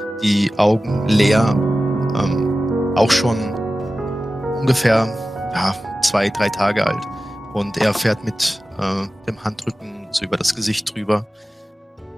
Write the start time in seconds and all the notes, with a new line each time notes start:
Already playing: F#2 E3 G#3 B3 B4
0.86 F#1 F#4
1.21 C#2
1.56 F#2
1.94 C#3
2.31 F#3
2.71 A#3
3.11 C#4
3.54 F#4
3.98 G#4
4.43 A#4
4.89 C#5
5.36 F#5
5.84 G#5
6.35 A#5
6.86 C#6